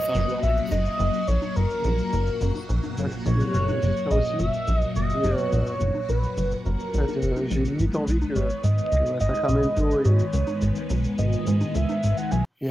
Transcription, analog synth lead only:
0, 0, Header, 1, 2, 480
1, 0, Start_track
1, 0, Tempo, 566038
1, 844, Time_signature, 4, 2, 24, 8
1, 10558, End_track
2, 0, Start_track
2, 0, Title_t, "Analog synth lead"
2, 0, Program_c, 0, 81
2, 0, Note_on_c, 0, 75, 106
2, 363, Note_on_c, 0, 76, 108
2, 376, Note_off_c, 0, 75, 0
2, 599, Note_off_c, 0, 76, 0
2, 604, Note_on_c, 0, 75, 111
2, 1082, Note_on_c, 0, 73, 102
2, 1095, Note_off_c, 0, 75, 0
2, 1324, Note_on_c, 0, 70, 93
2, 1336, Note_off_c, 0, 73, 0
2, 2524, Note_off_c, 0, 70, 0
2, 2765, Note_on_c, 0, 73, 110
2, 3487, Note_on_c, 0, 75, 101
2, 3499, Note_off_c, 0, 73, 0
2, 3720, Note_off_c, 0, 75, 0
2, 3725, Note_on_c, 0, 76, 115
2, 4048, Note_off_c, 0, 76, 0
2, 4048, Note_on_c, 0, 75, 115
2, 4171, Note_off_c, 0, 75, 0
2, 4206, Note_on_c, 0, 75, 108
2, 4553, Note_off_c, 0, 75, 0
2, 4553, Note_on_c, 0, 73, 108
2, 4686, Note_off_c, 0, 73, 0
2, 4686, Note_on_c, 0, 73, 105
2, 5162, Note_off_c, 0, 73, 0
2, 5167, Note_on_c, 0, 71, 98
2, 5612, Note_off_c, 0, 71, 0
2, 5645, Note_on_c, 0, 70, 86
2, 6331, Note_off_c, 0, 70, 0
2, 7085, Note_on_c, 0, 73, 102
2, 7308, Note_off_c, 0, 73, 0
2, 7325, Note_on_c, 0, 75, 117
2, 7771, Note_off_c, 0, 75, 0
2, 7806, Note_on_c, 0, 75, 119
2, 8527, Note_on_c, 0, 73, 100
2, 8539, Note_off_c, 0, 75, 0
2, 9245, Note_off_c, 0, 73, 0
2, 9485, Note_on_c, 0, 75, 101
2, 9963, Note_on_c, 0, 76, 101
2, 9976, Note_off_c, 0, 75, 0
2, 10323, Note_on_c, 0, 78, 97
2, 10335, Note_off_c, 0, 76, 0
2, 10442, Note_on_c, 0, 80, 116
2, 10455, Note_off_c, 0, 78, 0
2, 10558, Note_off_c, 0, 80, 0
2, 10558, End_track
0, 0, End_of_file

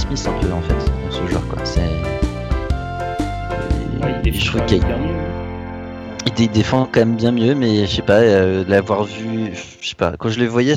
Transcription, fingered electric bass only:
0, 0, Header, 1, 2, 480
1, 0, Start_track
1, 0, Key_signature, -1, "major"
1, 0, Tempo, 448430
1, 931, Time_signature, 4, 2, 24, 8
1, 2383, Tempo, 493827
1, 3823, Tempo, 556070
1, 4783, Tempo, 590551
1, 9462, End_track
2, 0, Start_track
2, 0, Title_t, "Fingered electric bass"
2, 0, Program_c, 0, 33
2, 0, Note_on_c, 0, 31, 105
2, 222, Note_off_c, 0, 31, 0
2, 270, Note_on_c, 0, 29, 89
2, 430, Note_off_c, 0, 29, 0
2, 453, Note_on_c, 0, 40, 103
2, 742, Note_on_c, 0, 37, 100
2, 758, Note_off_c, 0, 40, 0
2, 903, Note_off_c, 0, 37, 0
2, 928, Note_on_c, 0, 36, 113
2, 1334, Note_off_c, 0, 36, 0
2, 1406, Note_on_c, 0, 34, 97
2, 1816, Note_off_c, 0, 34, 0
2, 1889, Note_on_c, 0, 36, 99
2, 2309, Note_off_c, 0, 36, 0
2, 2377, Note_on_c, 0, 34, 115
2, 2614, Note_off_c, 0, 34, 0
2, 2660, Note_on_c, 0, 30, 91
2, 2818, Note_off_c, 0, 30, 0
2, 2844, Note_on_c, 0, 29, 114
2, 3251, Note_off_c, 0, 29, 0
2, 3319, Note_on_c, 0, 31, 90
2, 3745, Note_off_c, 0, 31, 0
2, 3821, Note_on_c, 0, 33, 90
2, 4218, Note_off_c, 0, 33, 0
2, 4287, Note_on_c, 0, 38, 92
2, 4536, Note_off_c, 0, 38, 0
2, 4576, Note_on_c, 0, 30, 101
2, 4749, Note_off_c, 0, 30, 0
2, 4781, Note_on_c, 0, 29, 103
2, 8686, Note_off_c, 0, 29, 0
2, 9462, End_track
0, 0, End_of_file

